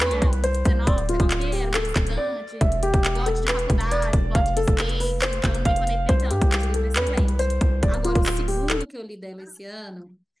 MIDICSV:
0, 0, Header, 1, 4, 480
1, 0, Start_track
1, 0, Tempo, 434783
1, 962, Time_signature, 4, 2, 24, 8
1, 9776, End_track
2, 0, Start_track
2, 0, Title_t, "Grand piano"
2, 0, Program_c, 0, 0
2, 3, Note_on_c, 0, 71, 90
2, 453, Note_off_c, 0, 71, 0
2, 482, Note_on_c, 0, 72, 92
2, 933, Note_off_c, 0, 72, 0
2, 962, Note_on_c, 0, 74, 89
2, 1146, Note_off_c, 0, 74, 0
2, 1204, Note_on_c, 0, 65, 82
2, 1654, Note_off_c, 0, 65, 0
2, 1682, Note_on_c, 0, 67, 64
2, 1866, Note_off_c, 0, 67, 0
2, 1923, Note_on_c, 0, 69, 80
2, 2373, Note_off_c, 0, 69, 0
2, 2401, Note_on_c, 0, 74, 93
2, 2853, Note_off_c, 0, 74, 0
2, 2882, Note_on_c, 0, 76, 81
2, 3066, Note_off_c, 0, 76, 0
2, 3121, Note_on_c, 0, 67, 87
2, 3573, Note_off_c, 0, 67, 0
2, 3601, Note_on_c, 0, 69, 79
2, 3786, Note_off_c, 0, 69, 0
2, 3841, Note_on_c, 0, 71, 86
2, 4292, Note_off_c, 0, 71, 0
2, 4322, Note_on_c, 0, 74, 97
2, 4773, Note_off_c, 0, 74, 0
2, 4803, Note_on_c, 0, 77, 92
2, 4987, Note_off_c, 0, 77, 0
2, 5042, Note_on_c, 0, 69, 88
2, 5493, Note_off_c, 0, 69, 0
2, 5522, Note_on_c, 0, 71, 75
2, 5706, Note_off_c, 0, 71, 0
2, 5763, Note_on_c, 0, 72, 85
2, 6214, Note_off_c, 0, 72, 0
2, 6244, Note_on_c, 0, 77, 97
2, 6694, Note_off_c, 0, 77, 0
2, 6722, Note_on_c, 0, 72, 90
2, 6906, Note_off_c, 0, 72, 0
2, 6963, Note_on_c, 0, 67, 80
2, 7414, Note_off_c, 0, 67, 0
2, 7443, Note_on_c, 0, 69, 69
2, 7627, Note_off_c, 0, 69, 0
2, 7683, Note_on_c, 0, 71, 90
2, 8133, Note_off_c, 0, 71, 0
2, 8161, Note_on_c, 0, 72, 90
2, 8612, Note_off_c, 0, 72, 0
2, 8641, Note_on_c, 0, 74, 87
2, 8826, Note_off_c, 0, 74, 0
2, 8883, Note_on_c, 0, 65, 85
2, 9333, Note_off_c, 0, 65, 0
2, 9360, Note_on_c, 0, 67, 64
2, 9545, Note_off_c, 0, 67, 0
2, 9602, Note_on_c, 0, 69, 78
2, 9776, Note_off_c, 0, 69, 0
2, 9776, End_track
3, 0, Start_track
3, 0, Title_t, "808-style bass"
3, 0, Program_c, 1, 38
3, 1, Note_on_c, 1, 40, 98
3, 121, Note_on_c, 1, 36, 103
3, 138, Note_off_c, 1, 40, 0
3, 235, Note_off_c, 1, 36, 0
3, 241, Note_on_c, 1, 36, 106
3, 702, Note_off_c, 1, 36, 0
3, 722, Note_on_c, 1, 36, 108
3, 952, Note_off_c, 1, 36, 0
3, 961, Note_on_c, 1, 26, 111
3, 1307, Note_off_c, 1, 26, 0
3, 1322, Note_on_c, 1, 26, 104
3, 2128, Note_off_c, 1, 26, 0
3, 2161, Note_on_c, 1, 26, 109
3, 2401, Note_off_c, 1, 26, 0
3, 2882, Note_on_c, 1, 28, 110
3, 3227, Note_off_c, 1, 28, 0
3, 3242, Note_on_c, 1, 28, 107
3, 4048, Note_off_c, 1, 28, 0
3, 4081, Note_on_c, 1, 28, 110
3, 4542, Note_off_c, 1, 28, 0
3, 4562, Note_on_c, 1, 28, 107
3, 4792, Note_off_c, 1, 28, 0
3, 4802, Note_on_c, 1, 29, 114
3, 5147, Note_off_c, 1, 29, 0
3, 5162, Note_on_c, 1, 29, 103
3, 5968, Note_off_c, 1, 29, 0
3, 6001, Note_on_c, 1, 29, 108
3, 6232, Note_off_c, 1, 29, 0
3, 6242, Note_on_c, 1, 29, 108
3, 6702, Note_off_c, 1, 29, 0
3, 6721, Note_on_c, 1, 36, 107
3, 6961, Note_on_c, 1, 43, 102
3, 6977, Note_off_c, 1, 36, 0
3, 7075, Note_off_c, 1, 43, 0
3, 7082, Note_on_c, 1, 36, 109
3, 7681, Note_on_c, 1, 40, 98
3, 7698, Note_off_c, 1, 36, 0
3, 7801, Note_on_c, 1, 36, 102
3, 7818, Note_off_c, 1, 40, 0
3, 7915, Note_off_c, 1, 36, 0
3, 7920, Note_on_c, 1, 36, 110
3, 8382, Note_off_c, 1, 36, 0
3, 8402, Note_on_c, 1, 36, 112
3, 8632, Note_off_c, 1, 36, 0
3, 8642, Note_on_c, 1, 26, 112
3, 8987, Note_off_c, 1, 26, 0
3, 9002, Note_on_c, 1, 26, 101
3, 9776, Note_off_c, 1, 26, 0
3, 9776, End_track
4, 0, Start_track
4, 0, Title_t, "Drums"
4, 2, Note_on_c, 9, 39, 120
4, 2, Note_on_c, 9, 42, 83
4, 112, Note_off_c, 9, 39, 0
4, 113, Note_off_c, 9, 42, 0
4, 122, Note_on_c, 9, 42, 61
4, 232, Note_off_c, 9, 42, 0
4, 241, Note_on_c, 9, 36, 90
4, 242, Note_on_c, 9, 42, 72
4, 351, Note_off_c, 9, 36, 0
4, 353, Note_off_c, 9, 42, 0
4, 362, Note_on_c, 9, 42, 59
4, 472, Note_off_c, 9, 42, 0
4, 482, Note_on_c, 9, 42, 91
4, 593, Note_off_c, 9, 42, 0
4, 602, Note_on_c, 9, 42, 60
4, 713, Note_off_c, 9, 42, 0
4, 722, Note_on_c, 9, 36, 100
4, 722, Note_on_c, 9, 42, 74
4, 833, Note_off_c, 9, 36, 0
4, 833, Note_off_c, 9, 42, 0
4, 962, Note_on_c, 9, 36, 116
4, 962, Note_on_c, 9, 42, 91
4, 1072, Note_off_c, 9, 36, 0
4, 1072, Note_off_c, 9, 42, 0
4, 1081, Note_on_c, 9, 42, 56
4, 1192, Note_off_c, 9, 42, 0
4, 1201, Note_on_c, 9, 42, 100
4, 1312, Note_off_c, 9, 42, 0
4, 1322, Note_on_c, 9, 36, 96
4, 1322, Note_on_c, 9, 42, 63
4, 1432, Note_off_c, 9, 36, 0
4, 1432, Note_off_c, 9, 42, 0
4, 1442, Note_on_c, 9, 39, 99
4, 1442, Note_on_c, 9, 42, 83
4, 1552, Note_off_c, 9, 39, 0
4, 1552, Note_off_c, 9, 42, 0
4, 1562, Note_on_c, 9, 42, 51
4, 1672, Note_off_c, 9, 42, 0
4, 1682, Note_on_c, 9, 46, 85
4, 1792, Note_off_c, 9, 46, 0
4, 1921, Note_on_c, 9, 39, 125
4, 1922, Note_on_c, 9, 42, 84
4, 2031, Note_off_c, 9, 39, 0
4, 2032, Note_off_c, 9, 42, 0
4, 2042, Note_on_c, 9, 42, 58
4, 2152, Note_off_c, 9, 42, 0
4, 2160, Note_on_c, 9, 39, 89
4, 2161, Note_on_c, 9, 36, 90
4, 2161, Note_on_c, 9, 42, 74
4, 2271, Note_off_c, 9, 36, 0
4, 2271, Note_off_c, 9, 39, 0
4, 2272, Note_off_c, 9, 42, 0
4, 2281, Note_on_c, 9, 42, 58
4, 2392, Note_off_c, 9, 42, 0
4, 2881, Note_on_c, 9, 36, 113
4, 2882, Note_on_c, 9, 42, 92
4, 2992, Note_off_c, 9, 36, 0
4, 2992, Note_off_c, 9, 42, 0
4, 3002, Note_on_c, 9, 42, 56
4, 3112, Note_off_c, 9, 42, 0
4, 3121, Note_on_c, 9, 42, 98
4, 3232, Note_off_c, 9, 42, 0
4, 3242, Note_on_c, 9, 36, 97
4, 3242, Note_on_c, 9, 42, 64
4, 3352, Note_off_c, 9, 36, 0
4, 3352, Note_off_c, 9, 42, 0
4, 3362, Note_on_c, 9, 39, 100
4, 3362, Note_on_c, 9, 42, 78
4, 3472, Note_off_c, 9, 39, 0
4, 3472, Note_off_c, 9, 42, 0
4, 3482, Note_on_c, 9, 42, 49
4, 3593, Note_off_c, 9, 42, 0
4, 3602, Note_on_c, 9, 42, 82
4, 3713, Note_off_c, 9, 42, 0
4, 3841, Note_on_c, 9, 39, 119
4, 3842, Note_on_c, 9, 42, 81
4, 3952, Note_off_c, 9, 39, 0
4, 3952, Note_off_c, 9, 42, 0
4, 3962, Note_on_c, 9, 42, 62
4, 4073, Note_off_c, 9, 42, 0
4, 4081, Note_on_c, 9, 36, 87
4, 4082, Note_on_c, 9, 42, 71
4, 4191, Note_off_c, 9, 36, 0
4, 4193, Note_off_c, 9, 42, 0
4, 4202, Note_on_c, 9, 42, 60
4, 4312, Note_off_c, 9, 42, 0
4, 4322, Note_on_c, 9, 42, 89
4, 4432, Note_off_c, 9, 42, 0
4, 4442, Note_on_c, 9, 42, 60
4, 4552, Note_off_c, 9, 42, 0
4, 4562, Note_on_c, 9, 36, 100
4, 4562, Note_on_c, 9, 42, 76
4, 4672, Note_off_c, 9, 36, 0
4, 4672, Note_off_c, 9, 42, 0
4, 4802, Note_on_c, 9, 36, 115
4, 4802, Note_on_c, 9, 42, 90
4, 4912, Note_off_c, 9, 36, 0
4, 4913, Note_off_c, 9, 42, 0
4, 4922, Note_on_c, 9, 42, 56
4, 5033, Note_off_c, 9, 42, 0
4, 5042, Note_on_c, 9, 42, 101
4, 5152, Note_off_c, 9, 42, 0
4, 5162, Note_on_c, 9, 36, 95
4, 5162, Note_on_c, 9, 42, 62
4, 5272, Note_off_c, 9, 36, 0
4, 5272, Note_off_c, 9, 42, 0
4, 5282, Note_on_c, 9, 39, 103
4, 5282, Note_on_c, 9, 42, 81
4, 5393, Note_off_c, 9, 39, 0
4, 5393, Note_off_c, 9, 42, 0
4, 5403, Note_on_c, 9, 42, 50
4, 5513, Note_off_c, 9, 42, 0
4, 5522, Note_on_c, 9, 46, 87
4, 5633, Note_off_c, 9, 46, 0
4, 5762, Note_on_c, 9, 39, 120
4, 5762, Note_on_c, 9, 42, 85
4, 5872, Note_off_c, 9, 39, 0
4, 5872, Note_off_c, 9, 42, 0
4, 5882, Note_on_c, 9, 42, 60
4, 5992, Note_off_c, 9, 42, 0
4, 6001, Note_on_c, 9, 36, 88
4, 6001, Note_on_c, 9, 39, 91
4, 6002, Note_on_c, 9, 42, 72
4, 6111, Note_off_c, 9, 36, 0
4, 6112, Note_off_c, 9, 39, 0
4, 6113, Note_off_c, 9, 42, 0
4, 6122, Note_on_c, 9, 42, 59
4, 6232, Note_off_c, 9, 42, 0
4, 6242, Note_on_c, 9, 36, 96
4, 6242, Note_on_c, 9, 42, 91
4, 6352, Note_off_c, 9, 36, 0
4, 6352, Note_off_c, 9, 42, 0
4, 6362, Note_on_c, 9, 42, 59
4, 6472, Note_off_c, 9, 42, 0
4, 6482, Note_on_c, 9, 42, 77
4, 6592, Note_off_c, 9, 42, 0
4, 6721, Note_on_c, 9, 36, 116
4, 6722, Note_on_c, 9, 42, 88
4, 6832, Note_off_c, 9, 36, 0
4, 6832, Note_off_c, 9, 42, 0
4, 6842, Note_on_c, 9, 42, 56
4, 6952, Note_off_c, 9, 42, 0
4, 6962, Note_on_c, 9, 42, 101
4, 7073, Note_off_c, 9, 42, 0
4, 7082, Note_on_c, 9, 36, 92
4, 7082, Note_on_c, 9, 42, 64
4, 7192, Note_off_c, 9, 36, 0
4, 7193, Note_off_c, 9, 42, 0
4, 7202, Note_on_c, 9, 39, 104
4, 7202, Note_on_c, 9, 42, 78
4, 7313, Note_off_c, 9, 39, 0
4, 7313, Note_off_c, 9, 42, 0
4, 7323, Note_on_c, 9, 42, 50
4, 7433, Note_off_c, 9, 42, 0
4, 7442, Note_on_c, 9, 42, 86
4, 7552, Note_off_c, 9, 42, 0
4, 7681, Note_on_c, 9, 39, 124
4, 7681, Note_on_c, 9, 42, 82
4, 7791, Note_off_c, 9, 39, 0
4, 7792, Note_off_c, 9, 42, 0
4, 7802, Note_on_c, 9, 42, 61
4, 7912, Note_off_c, 9, 42, 0
4, 7921, Note_on_c, 9, 36, 90
4, 7921, Note_on_c, 9, 42, 71
4, 8031, Note_off_c, 9, 36, 0
4, 8031, Note_off_c, 9, 42, 0
4, 8042, Note_on_c, 9, 42, 59
4, 8152, Note_off_c, 9, 42, 0
4, 8161, Note_on_c, 9, 42, 91
4, 8272, Note_off_c, 9, 42, 0
4, 8282, Note_on_c, 9, 42, 60
4, 8392, Note_off_c, 9, 42, 0
4, 8402, Note_on_c, 9, 36, 102
4, 8402, Note_on_c, 9, 42, 73
4, 8512, Note_off_c, 9, 36, 0
4, 8512, Note_off_c, 9, 42, 0
4, 8642, Note_on_c, 9, 36, 118
4, 8642, Note_on_c, 9, 42, 92
4, 8752, Note_off_c, 9, 36, 0
4, 8752, Note_off_c, 9, 42, 0
4, 8762, Note_on_c, 9, 42, 56
4, 8873, Note_off_c, 9, 42, 0
4, 8882, Note_on_c, 9, 42, 102
4, 8993, Note_off_c, 9, 42, 0
4, 9002, Note_on_c, 9, 36, 97
4, 9002, Note_on_c, 9, 42, 61
4, 9112, Note_off_c, 9, 36, 0
4, 9113, Note_off_c, 9, 42, 0
4, 9122, Note_on_c, 9, 39, 102
4, 9122, Note_on_c, 9, 42, 77
4, 9232, Note_off_c, 9, 39, 0
4, 9232, Note_off_c, 9, 42, 0
4, 9242, Note_on_c, 9, 42, 51
4, 9352, Note_off_c, 9, 42, 0
4, 9362, Note_on_c, 9, 46, 86
4, 9473, Note_off_c, 9, 46, 0
4, 9601, Note_on_c, 9, 39, 121
4, 9602, Note_on_c, 9, 42, 85
4, 9712, Note_off_c, 9, 39, 0
4, 9712, Note_off_c, 9, 42, 0
4, 9722, Note_on_c, 9, 42, 60
4, 9776, Note_off_c, 9, 42, 0
4, 9776, End_track
0, 0, End_of_file